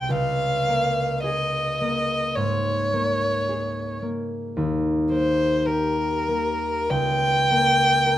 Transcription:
Already playing: C2 C4 G#4 G5
0.09 C#2 F5
0.68 A#3
1.24 G#4 D#5
1.81 A#3
2.35 G#2 C#5
2.93 A#3
3.49 G#4
4.02 A#3
4.57 D#2
5.11 A#3 C5
5.66 G4 A#4
6.28 A#3
6.90 C#2 G5
7.51 A#3
8.06 A#4

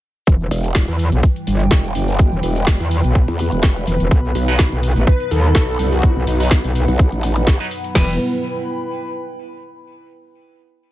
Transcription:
0.27 E1 E3 G3 B3 E4 B4, kick, closed hi-hat, shaker
0.40 shaker
0.51 E1, open hi-hat, shaker
0.64 closed hi-hat, shaker
0.69 B4
0.75 kick, snare, closed hi-hat, shaker
0.88 E2, closed hi-hat, shaker
0.98 open hi-hat, shaker
1.04 G5
1.12 B1, closed hi-hat, shaker
1.23 kick, closed hi-hat, shaker
1.36 closed hi-hat, shaker
1.47 G1, open hi-hat, shaker
1.55 B5
1.60 closed hi-hat, shaker
1.71 E1, kick, snare, closed hi-hat, shaker
1.84 closed hi-hat, shaker
1.95 F#1, open hi-hat, shaker
2.08 open hi-hat, shaker
2.19 D#4, kick, closed hi-hat, shaker
2.32 E1, shaker
2.42 E1, open hi-hat, shaker
2.56 closed hi-hat, shaker
2.67 kick, snare, closed hi-hat, shaker
2.80 E2, open hi-hat, shaker
2.91 open hi-hat, shaker
3.04 B1, closed hi-hat, shaker
3.15 kick, closed hi-hat, shaker
3.28 E2, closed hi-hat, shaker
3.39 open hi-hat, shaker
3.52 E1, closed hi-hat, shaker
3.63 kick, snare, closed hi-hat, shaker
3.76 closed hi-hat, shaker
3.87 E1, open hi-hat, shaker
4.00 E1, closed hi-hat, shaker
4.11 B1 F#3 D#4, kick, closed hi-hat, shaker
4.25 shaker
4.35 B1, open hi-hat, shaker
4.48 F#3 D#4 B4, closed hi-hat, shaker
4.59 kick, snare, closed hi-hat, shaker
4.72 B1, closed hi-hat, shaker
4.82 F#5, open hi-hat, shaker
4.96 A1, closed hi-hat, shaker
5.07 B4, kick, closed hi-hat, shaker
5.20 B4, closed hi-hat, shaker
5.31 D#2 A4, open hi-hat, shaker
5.44 closed hi-hat, shaker
5.55 B1, kick, snare, closed hi-hat, shaker
5.68 closed hi-hat, shaker
5.79 C2, open hi-hat, shaker
5.92 F#4, open hi-hat, shaker
6.03 kick, closed hi-hat, shaker
6.16 B1, shaker
6.27 B1 D#4, open hi-hat, shaker
6.40 F#3 D#4 B4, closed hi-hat, shaker
6.51 kick, snare, closed hi-hat, shaker
6.64 B1, open hi-hat, shaker
6.75 open hi-hat, shaker
6.88 B1, closed hi-hat, shaker
6.99 kick, closed hi-hat, shaker
7.11 A1, closed hi-hat, shaker
7.23 open hi-hat, shaker
7.36 closed hi-hat, shaker
7.47 kick, snare, closed hi-hat, shaker
7.60 F#3 D#4 B4, closed hi-hat, shaker
7.71 open hi-hat, shaker
7.84 closed hi-hat, shaker
7.95 E1 G3 B3 E4 B4, kick, snare, crash
8.03 B4
8.10 G5
8.17 B5

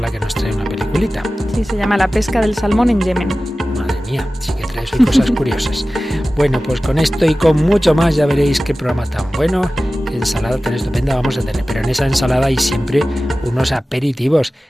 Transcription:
Already playing: A#1
0.07 G4 A#4, shaker
0.22 D#1, cross-stick, shaker
0.36 F1 G#3 A#3 D#4 G4 G#4 C5, kick, low conga, shaker
0.51 shaker
0.66 G4 A#4, low bongo
0.81 F1 F4 G#4, cross-stick, shaker
0.95 G#4 C5, kick, high bongo, shaker
1.10 shaker
1.24 G#3 A#3 D#4 G4 A#4, cross-stick, shaker
1.40 A#1, high bongo, shaker
1.54 F1, kick, low conga, shaker
1.69 G4 A#4, shaker
1.83 G#3 A#3 D#4 G4 G#4 C5, cross-stick, high bongo, low bongo
1.99 G#1, shaker
2.13 kick, high bongo, low conga, shaker
2.28 G#1 G#3 A#3 D#4 G4 A#4, low bongo, shaker
2.42 F4 G#4, shaker
2.57 G#1, cross-stick, shaker
2.71 A#1 G#3 C4 C#4 F4 A#4 C#5, kick, low conga, shaker
2.87 shaker
3.01 G#4 C5, low bongo, shaker
3.16 G#3 C4 C#4 F4 G4 A#4, cross-stick, low bongo, shaker
3.30 A#4 C#5, kick, high bongo, shaker
3.46 shaker
3.60 C2 G#3 C4 C#4 F4 G#4 C5, cross-stick, shaker
3.75 high bongo, shaker
3.89 F4 A#4, kick, cross-stick, low conga, shaker
4.04 shaker
4.19 F1, cross-stick, high bongo, low bongo, shaker
4.34 shaker
4.48 kick, high bongo, low conga, shaker
4.63 D#1 A#4 C#5, low bongo, shaker
4.78 G4 A#4
4.93 D#1, cross-stick, shaker
5.07 F1 G#3 A#3 D#4 G4 G#4 C5, kick, low conga, shaker
5.22 shaker
5.37 G4 A#4, low bongo
5.51 F1 F4 G#4, cross-stick, shaker
5.66 G#4 C5, kick, high bongo, shaker
5.81 shaker
5.95 G#3 A#3 D#4 G4 A#4, cross-stick, shaker
6.10 G#1, high bongo, shaker
6.24 D#1, kick, low conga, shaker
6.40 G4 A#4, shaker
6.54 G#3 A#3 D#4 G4 G#4 C5, cross-stick, high bongo, low bongo
6.69 F1, shaker
6.83 kick, high bongo, low conga, shaker
6.98 F1 G#3 A#3 D#4 G4 A#4, low bongo, shaker
7.13 F4 G#4, shaker
7.28 F1, cross-stick, shaker
7.42 G1 G3 A#3 C#4 F4 A#4 C#5, kick, low conga, shaker
7.57 shaker
7.72 G#4 C5, low bongo
7.87 G3 A#3 C#4 F4 G4 A#4, cross-stick, shaker
8.01 A#4 C#5, kick, high bongo, shaker
8.16 shaker
8.30 A#1 G3 A#3 C#4 F4 G#4 C5, cross-stick, shaker
8.45 high bongo, shaker
8.60 G4 A#4, kick, low conga, shaker
8.75 shaker
8.89 C#2, cross-stick, high bongo, low bongo
9.05 shaker
9.19 kick, high bongo, low conga, shaker
9.34 A#1 A#4 C#5, low bongo, shaker
9.48 G4 A#4, shaker
9.63 D#1, cross-stick, shaker
9.77 F1 G#3 A#3 D#4 G4 G#4 C5, kick, low conga, shaker
9.93 shaker
10.07 G4 A#4, low bongo
10.22 F1 F4 G#4, cross-stick, shaker
10.36 G#4 C5, kick, high bongo, shaker
10.52 shaker
10.65 G#3 A#3 D#4 G4 A#4, cross-stick, shaker
10.81 G#1, high bongo, shaker
10.95 D#1, kick, low conga, shaker
11.10 G4 A#4, shaker
11.24 G#3 A#3 D#4 G4 G#4 C5, cross-stick, high bongo, low bongo
11.40 F1, shaker
11.54 kick, high bongo, low conga, shaker
11.69 F1 G#3 A#3 D#4 G4 A#4, low bongo, shaker
11.84 F4 G#4, shaker
11.98 G#1, cross-stick, shaker
12.13 A#1 G#3 C4 C#4 F4 G#4 C5, kick, low conga, shaker
12.28 shaker
12.42 G4 A#4, low bongo, shaker
12.57 G#3 C4 C#4 F4 G4 A#4, cross-stick, shaker
12.71 G#4 C5, kick, high bongo, shaker
12.87 shaker
13.01 C2 G#3 C4 C#4 F4 A#4 C#5, cross-stick, shaker
13.16 high bongo, shaker
13.30 F4 A#4, kick, cross-stick, low conga, shaker
13.45 shaker
13.60 C#2, cross-stick, high bongo, low bongo, shaker

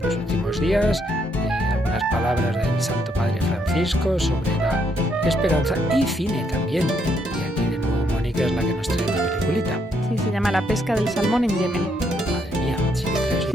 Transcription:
0.03 A1 F3 C4 E4 A4 B4
0.29 G1 F3 C4 E4 A4
0.44 G#4
0.55 F1 F3 C4 E4 A4
0.70 C5
0.81 E1 F3 C4 E4 A4 E5
0.96 G5, muted upright bass stroke
1.07 F#1 C3 E3 A3 E4 F#4 A5
1.22 C5, muted upright bass stroke
1.33 A1 C3 E3 A3 E4 F#4 E5
1.49 G#5
1.60 B1 B2 F#3 A3 D#4 F#4 A5
1.75 C#5
1.85 D#2 B2 F#3 A3 D#4 F#4 F#5
2.01 A5
2.10 E2 E3 G3 B3 D4 E4 G4 B4 G5
2.37 G2 E3 G3 B3 D4 E4 G4 B4
2.53 E5
2.62 B2 E3 G3 B3 D4 E4 G4 B4 D5
2.89 A2 E3 G3 B3 D4 E4 G4 B4
3.15 G2 D3 F3 B3 D4 G4
3.40 F2 D3 F3 B3 D4 G4
3.57 D5
3.66 E2 D3 F3 B3 D4 G4 F5
3.92 D2 D3 F3 B3 D4 G4
4.18 C2 C3 E3 G3 C4 E4 A4
4.44 A1 C3 E3 G3 C4 E4 A4
4.59 E5
4.71 G1 C3 E3 G3 C4 E4 A4 G5
4.97 A1 C3 E3 G3 C4 E4 A4
5.11 D#5
5.22 G1 C3 E3 G3 C4 E4 A4 E5
5.38 D5
5.49 C2 C3 E3 G3 C4 E4 A4 C5
5.64 A#4
5.74 A1 C3 E3 G3 C4 E4 A4 B4
5.90 E5
6.00 E2 C3 E3 G3 C4 E4 A4
6.26 C3 E3 G3 C4 E4 A4
6.52 A2 C3 E3 G3 C4 E4 A4
6.79 G2 C3 E3 G3 C4 E4 A4 C5
6.89 F4 D5
6.93 E4, muted upright bass stroke
6.98 C5
7.04 C2 C3 E3 G3 C4 E4 A4
7.15 D4 B4
7.19 muted upright bass stroke
7.24 E4 C5
7.31 G1 D3 F3 A#3 D4 G4 A#4
7.45 muted upright bass stroke
7.56 A#1 D3 F3 A#3 D4 G4
7.82 C2 C3 G3 A#3 E4 G4
8.08 G1 C3 G3 A#3 E4 G4
8.34 F1 F3 C4 E4 A4
8.60 A1 F3 C4 E4 A4
8.86 C2 F3 C4 E4 A4 C5
8.96 F4 D5
9.01 muted upright bass stroke
9.05 G4 E5
9.12 E2 F3 C4 E4 A4
9.16 F5
9.38 F#2 C3 E3 F#3 A3 C4 E4 F#4 A4 E5
9.65 A2 C3 E3 F#3 A3 C4 E4 F#4 A4
9.91 B2 D#3 F#3 A3 B3 D#4 F#4 A4
10.17 G#2 B2 D#3 F#3 A3 B3 D#4 F#4 A4
10.43 G2 E3 G3 B3 D4 E4 G4 B4
10.68 C3 E3 G3 B3 D4 E4 G4 B4
10.95 B2 E3 G3 B3 D4 E4 G4 B4 D5
11.05 G4 E5
11.10 F4, muted upright bass stroke
11.16 D5
11.21 A2 E3 G3 B3 D4 E4 G4 B4
11.36 muted upright bass stroke
11.47 G2 D3 F3 B3 D4 F4 G4 D5
11.73 F2 D3 F3 B3 D4 G4
11.91 C5
11.99 E2 D3 F3 B3 D4 G4 B4 F5
12.09 B4 G5
12.18 A4 F5
12.25 D2 D3 F3 B3 D4 F4 G4 D5
12.51 C2 C3 E3 G3 C4 E4 A4
12.77 B1 C3 E3 G3 C4 E4 A4
13.03 C2 C3 E3 G3 C4 E4 A4 C5
13.14 G4 D5
13.30 D2 C3 E3 G3 C4 E4 A4

